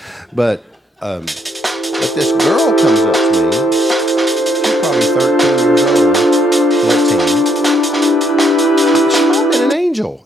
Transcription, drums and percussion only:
1.28 closed hi-hat medium
1.36 closed hi-hat soft
1.45 closed hi-hat medium
1.55 closed hi-hat soft
1.64 snare loud
1.64 closed hi-hat medium
1.83 closed hi-hat medium
1.93 snare soft
2.02 closed hi-hat medium
2.21 closed hi-hat medium
2.40 snare loud
2.40 closed hi-hat medium
2.58 closed hi-hat medium
2.78 closed hi-hat medium
2.86 snare soft
2.96 closed hi-hat medium
3.14 snare loud
3.14 closed hi-hat medium
3.33 closed hi-hat medium
3.52 closed hi-hat medium
3.72 open hi-hat medium
3.89 snare medium
3.89 closed hi-hat medium
3.99 closed hi-hat soft
4.08 closed hi-hat medium
4.17 snare soft
4.27 closed hi-hat medium
4.36 closed hi-hat soft
4.46 closed hi-hat medium
4.55 closed hi-hat soft
4.64 snare loud
4.64 closed hi-hat medium
4.83 closed hi-hat medium
4.91 snare soft
5.01 closed hi-hat medium
5.20 closed hi-hat medium
5.39 snare loud
5.39 closed hi-hat medium
5.58 closed hi-hat medium
5.77 closed hi-hat medium
5.86 snare soft
5.96 closed hi-hat medium
6.14 snare loud
6.14 closed hi-hat medium
6.32 closed hi-hat medium
6.52 closed hi-hat medium
6.71 open hi-hat medium
6.89 snare medium
6.89 closed hi-hat medium
6.98 closed hi-hat soft
7.08 closed hi-hat medium
7.18 snare soft
7.27 closed hi-hat medium
7.36 closed hi-hat soft
7.46 closed hi-hat medium
7.56 closed hi-hat soft
7.64 snare loud
7.64 closed hi-hat medium
7.83 closed hi-hat medium
7.93 snare soft
8.02 closed hi-hat medium
8.21 closed hi-hat medium
8.39 snare medium
8.39 closed hi-hat medium
8.59 closed hi-hat medium
8.78 closed hi-hat medium
8.86 snare soft
8.95 closed hi-hat medium
9.14 snare loud
9.14 closed hi-hat medium
9.33 closed hi-hat medium
9.52 closed hi-hat medium
9.70 open hi-hat medium

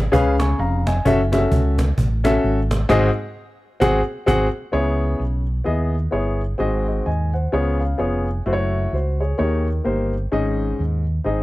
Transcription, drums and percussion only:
0.13 cajon bass loud
0.40 cajon slap loud
0.60 cajon slap soft
0.87 cajon slap loud
1.06 cajon bass loud
1.33 cajon slap loud
1.52 cajon bass medium
1.78 cajon bass medium
1.78 cajon slap loud
1.98 cajon bass loud
2.25 cajon slap loud
2.44 cajon slap soft
2.71 cajon slap loud
2.90 cajon bass loud
2.90 cajon slap loud
3.82 cajon bass loud
3.82 cajon slap loud
4.28 cajon bass loud
4.28 cajon slap loud

